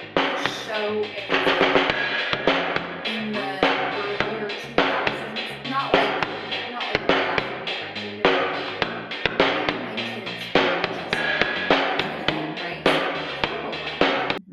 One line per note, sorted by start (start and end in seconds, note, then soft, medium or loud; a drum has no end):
0.02 0.13 G#1 medium
0.17 snare loud
0.17 closed hi-hat medium
0.45 0.67 C2 medium
0.45 kick medium
0.45 closed hi-hat medium
0.74 closed hi-hat medium
0.89 1.00 G#2 medium
1.03 1.14 G#1 medium
1.03 closed hi-hat medium
1.17 1.28 A#1 medium
1.17 closed hi-hat medium
1.32 1.54 G#1 medium
1.32 snare medium
1.46 snare medium
1.61 1.72 C2 medium
1.61 snare medium
1.75 snare medium
1.90 2.11 C#2 loud
1.90 kick loud
1.90 crash medium
2.19 closed hi-hat medium
2.33 2.44 C#2 loud
2.33 kick medium
2.47 2.69 F2 medium
2.47 snare loud
2.47 closed hi-hat loud
2.76 2.98 F2 medium
2.76 kick medium
2.76 closed hi-hat medium
3.05 closed hi-hat medium
3.20 3.36 C#2 medium
3.34 3.56 C#3 medium
3.34 closed hi-hat medium
3.63 snare loud
3.63 closed hi-hat medium
3.77 3.88 C#2 medium
3.91 4.02 A#1 medium
3.91 open hi-hat medium
4.06 4.17 C2 medium
4.20 4.42 C#2 loud
4.20 kick loud
4.20 closed hi-hat medium
4.49 closed hi-hat medium
4.64 4.74 C#2 loud
4.78 5.00 A#1 medium
4.78 snare loud
4.78 closed hi-hat loud
5.07 5.29 C#2 medium
5.07 kick medium
5.07 closed hi-hat medium
5.36 closed hi-hat medium
5.50 5.61 C#2 medium
5.65 5.86 C#3 medium
5.65 closed hi-hat medium
5.79 closed hi-hat medium
5.94 6.15 C#2 medium
5.94 snare loud
5.94 closed hi-hat medium
6.23 6.66 G#1 medium
6.23 kick loud
6.23 open hi-hat medium
6.52 closed hi-hat medium
6.80 closed hi-hat medium
6.95 7.06 G#1 medium
6.95 kick medium
7.09 7.31 G#1 medium
7.09 snare loud
7.09 closed hi-hat medium
7.38 7.60 C2 medium
7.38 kick medium
7.38 closed hi-hat medium
7.67 closed hi-hat medium
7.81 7.92 G#1 medium
7.96 8.17 G#2 loud
7.96 closed hi-hat medium
8.25 snare loud
8.25 closed hi-hat medium
8.39 8.50 G#1 medium
8.53 8.64 F#1 medium
8.53 open hi-hat medium
8.68 8.79 G#1 medium
8.68 closed hi-hat soft
8.82 9.04 A#1 loud
8.82 kick loud
8.82 closed hi-hat medium
9.11 closed hi-hat medium
9.26 9.36 A#1 loud
9.26 kick loud
9.40 9.61 A#1 loud
9.40 snare loud
9.40 closed hi-hat medium
9.40 tambourine medium
9.68 9.90 A#1 medium
9.68 kick medium
9.68 closed hi-hat medium
9.97 10.19 A#2 loud
9.97 closed hi-hat medium
10.26 10.48 A#1 medium
10.26 closed hi-hat medium
10.41 closed hi-hat medium
10.55 10.66 A#2 loud
10.55 snare loud
10.55 closed hi-hat medium
10.55 tambourine medium
10.84 10.95 A#1 medium
10.84 kick medium
10.84 closed hi-hat medium
10.99 11.09 F1 medium
10.99 closed hi-hat medium
11.13 11.45 D#2 loud
11.13 kick loud
11.13 crash loud
11.41 kick loud
11.41 closed hi-hat medium
11.56 11.67 F#2 medium
11.56 closed hi-hat medium
11.70 snare loud
11.70 closed hi-hat loud
11.70 tambourine medium
11.99 12.21 D#2 medium
11.99 kick medium
11.99 closed hi-hat medium
12.28 12.50 D#3 medium
12.28 kick loud
12.28 closed hi-hat medium
12.57 closed hi-hat medium
12.72 12.82 D#2 medium
12.86 12.97 D#3 loud
12.86 snare loud
12.86 closed hi-hat medium
12.86 tambourine medium
13.15 13.26 D#2 loud
13.15 open hi-hat medium
13.29 13.44 C#2 medium
13.29 closed hi-hat soft
13.44 13.65 D#2 loud
13.44 kick loud
13.44 closed hi-hat medium
13.73 13.94 D#2 loud
13.73 closed hi-hat medium
13.87 closed hi-hat medium
14.01 snare loud
14.01 closed hi-hat loud
14.01 tambourine medium
14.16 14.27 C2 medium
14.30 kick medium
14.30 closed hi-hat medium